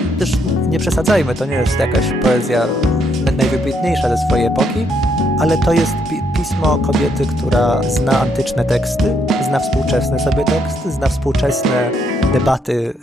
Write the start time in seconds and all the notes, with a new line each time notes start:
Already playing: E3 G#3 A#3 C#4 D4 D#4 F#4
0.04 E2
0.19 B1, open hi-hat
0.33 kick
0.46 E1 E3 G#3 B3 C#4 E4, closed hi-hat
0.56 F#4
0.79 closed hi-hat
0.92 kick
1.06 F#1, snare, closed hi-hat
1.36 closed hi-hat
1.52 F#1 D#4 G#4
1.66 E1 G#4 C#5, kick, closed hi-hat
1.81 F#4 B4
1.93 G#1 E3 G#3 B3 C#4, kick, closed hi-hat
1.97 F#4
2.10 D#4 G#4
2.24 B3 G#4, snare, closed hi-hat
2.54 E4 C#5, open hi-hat
2.69 D#4 B4
2.81 D#2 D#3 F#3 A#3 C#4, kick, closed hi-hat
2.85 F#4
3.00 snare
3.14 closed hi-hat
3.27 kick
3.41 C#2 C#5, snare, closed hi-hat
3.71 F#5, closed hi-hat
3.87 D#2
4.01 closed hi-hat
4.29 E2 D#3 F#3 A#3 C#4 G#4, kick, closed hi-hat
4.59 snare, closed hi-hat
4.75 F#2
4.89 C#2 G#5, open hi-hat
5.03 kick
5.16 F#1 E3 G#3 A#3 C#4 F#4, closed hi-hat
5.49 closed hi-hat
5.62 kick
5.76 G#1, snare, closed hi-hat
6.06 closed hi-hat
6.21 F#1
6.36 kick, closed hi-hat
6.51 F#2, snare
6.64 E2 E3 G#3 A3 C#4, kick, closed hi-hat
6.68 A#3 G#4
6.80 D#2
6.93 snare, closed hi-hat
7.09 C#2
7.23 D#2, closed hi-hat
7.37 closed hi-hat
7.51 G#1 F#3 G#3 B3 D#4 B4 D#5, kick, closed hi-hat
7.55 G#4
7.73 F#5
7.83 closed hi-hat
7.96 kick, closed hi-hat
8.11 A#1 C#5, snare, closed hi-hat
8.40 closed hi-hat
8.57 B1
8.71 D#5, closed hi-hat
8.99 C#2 F#3 A#3 B3 D#4 G4, kick, closed hi-hat
9.09 G#4
9.28 F#5, snare, closed hi-hat
9.59 E5, muted fingered electric bass stroke, open hi-hat
9.73 D#2, kick
9.86 C#2 D#3 E3 B3 C#4 G#4, closed hi-hat
10.16 F#5, closed hi-hat
10.32 kick
10.38 A#5
10.47 D#2, snare, closed hi-hat
10.57 B5
10.76 closed hi-hat
10.92 C#2
11.06 C#2, kick, closed hi-hat
11.34 B1 F#4 D#5, kick, closed hi-hat
11.49 E4 B4 C#5 E5
11.63 D#4 G#4 B4 C#5, snare, closed hi-hat
11.78 B3 F#4 G#4 B4
11.93 A#3 D#4 F#4 G#4, open hi-hat
12.08 G#3 B3 E4
12.21 F#1 F#3 B3 C#4 E4 C#6, kick, closed hi-hat
12.25 G4
12.32 G#4
12.38 E6, snare